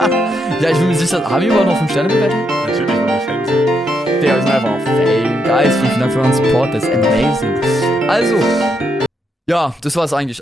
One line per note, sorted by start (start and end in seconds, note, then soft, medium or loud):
0.00 0.18 F3 loud
0.00 0.18 C4 medium
0.00 0.18 C5 medium
0.11 0.37 A3 medium
0.11 0.25 F4 medium
0.11 0.37 C5 medium
0.11 0.37 F5 medium
0.11 0.26 G5 medium
0.31 0.57 C4 medium
0.31 0.57 F4 medium
0.31 0.45 F4 medium
0.51 0.77 D3 medium
0.51 0.77 D4 medium
0.51 0.65 F4 medium
0.51 0.77 G4 medium
0.51 0.66 A5 medium
0.70 0.97 C3 medium
0.70 0.97 F4 medium
0.70 0.85 F4 medium
0.70 0.96 A4 medium
0.70 0.86 C6 medium
0.90 1.16 F3 medium
0.90 1.05 F4 soft
0.90 1.10 A4 medium
1.10 1.36 D3 medium
1.10 1.24 F4 soft
1.10 1.36 G4 medium
1.10 1.36 F5 medium
1.30 1.56 F3 loud
1.30 1.49 C4 medium
1.30 1.56 C5 medium
1.50 1.76 A3 loud
1.50 1.76 C4 medium
1.50 4.02 A#4 medium
1.50 1.75 D5 loud
1.50 1.65 A#5 medium
1.70 1.95 A#3 medium
1.70 1.95 A#4 loud
1.70 1.85 G5 loud
1.89 2.15 D3 medium
1.89 2.09 F4 loud
1.89 2.15 G4 medium
2.09 2.35 C3 loud
2.09 2.29 D4 medium
2.09 2.35 A4 loud
2.09 2.24 A5 medium
2.29 2.55 F3 medium
2.29 2.55 F4 medium
2.29 2.44 A#5 medium
2.49 2.74 D3 medium
2.49 2.68 A4 loud
2.49 2.74 D5 medium
2.49 2.64 C6 loud
2.68 2.94 F3 loud
2.68 2.94 G4 medium
2.68 2.94 A#4 loud
2.88 3.14 A3 loud
2.88 3.14 C4 medium
2.88 3.14 D5 loud
2.88 3.03 A#5 medium
3.08 3.34 A#3 medium
3.08 3.33 A#4 loud
3.08 3.23 G5 loud
3.28 3.53 D3 medium
3.28 3.47 F4 loud
3.28 3.53 G4 medium
3.47 3.73 C3 loud
3.47 3.67 D4 medium
3.47 3.73 A4 loud
3.47 3.62 A5 medium
3.67 3.93 F3 medium
3.67 3.93 F4 medium
3.67 3.82 A#5 medium
3.87 4.12 D3 medium
3.87 4.06 A4 loud
3.87 4.13 D5 medium
3.87 4.02 C6 loud
4.06 4.32 F3 loud
4.06 4.32 G4 medium
4.06 4.32 A#4 loud
4.26 4.52 G3 loud
4.26 4.52 C4 medium
4.26 6.79 A4 medium
4.26 4.52 E5 loud
4.26 4.41 A5 medium
4.46 4.72 A3 loud
4.46 4.72 A4 loud
4.46 4.61 F5 loud
4.66 4.91 D3 medium
4.66 4.85 E4 loud
4.66 4.91 G4 medium
4.86 5.11 C3 loud
4.86 5.05 D4 loud
4.86 5.11 A4 loud
4.86 5.00 G5 medium
5.05 5.31 E3 medium
5.05 5.31 E4 medium
5.05 5.20 A5 medium
5.25 5.51 D3 loud
5.25 5.51 G4 loud
5.25 5.51 E5 medium
5.44 5.71 E3 loud
5.44 5.70 F4 medium
5.44 5.70 C5 loud
5.64 5.90 G3 loud
5.64 5.90 C4 loud
5.64 5.90 E5 loud
5.64 5.79 A5 medium
5.84 6.10 A3 medium
5.84 6.10 A4 loud
5.84 5.99 F5 loud
6.03 6.30 D3 medium
6.03 6.23 E4 loud
6.03 6.29 G4 medium
6.24 6.49 C3 loud
6.24 6.49 D4 loud
6.24 6.49 A4 loud
6.24 6.39 G5 medium
6.43 6.69 E3 medium
6.43 6.63 E4 medium
6.43 6.58 A5 medium
6.63 6.89 D3 medium
6.63 6.89 G4 loud
6.63 6.89 E5 medium
6.83 7.09 E3 loud
6.83 7.09 F4 medium
6.83 7.09 C5 loud
7.02 7.28 A3 loud
7.02 7.28 C4 medium
7.02 9.06 A#4 medium
7.02 7.28 D5 loud
7.02 7.18 A#5 medium
7.22 7.48 A#3 medium
7.22 7.48 A#4 loud
7.22 7.37 G5 loud
7.42 7.68 D3 medium
7.42 7.62 F4 loud
7.42 7.68 G4 loud
7.62 7.88 C3 loud
7.62 7.82 D4 loud
7.62 7.88 A4 loud
7.62 7.77 A5 medium
7.82 8.07 F3 medium
7.82 8.07 F4 medium
7.82 7.96 A#5 loud
8.01 8.27 D3 medium
8.01 8.21 A4 loud
8.01 8.27 D5 medium
8.21 8.47 F3 loud
8.21 8.47 G4 medium
8.21 8.47 A#4 loud
8.41 8.67 A3 loud
8.41 8.66 C4 medium
8.41 8.67 D5 loud
8.41 8.55 A#5 medium
8.61 8.86 A#3 medium
8.61 8.86 A#4 loud
8.61 8.75 G5 medium
8.80 9.06 D3 medium
8.80 9.00 F4 loud
8.80 9.06 G4 loud
9.00 9.06 C3 loud
9.00 9.06 D4 loud
9.00 9.06 A4 loud
9.00 9.06 A5 medium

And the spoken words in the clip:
Ja, ich bin mir sicher, haben wir überhaupt noch fünf Sterne Bewertung? Ja, Natürlich, weil wir Fame sind. Digga, wir sind einfach auf Fame. Geist, vielen, vielen Dank für euren Support, das ist amazing. Also, ja, das war's eigentlich.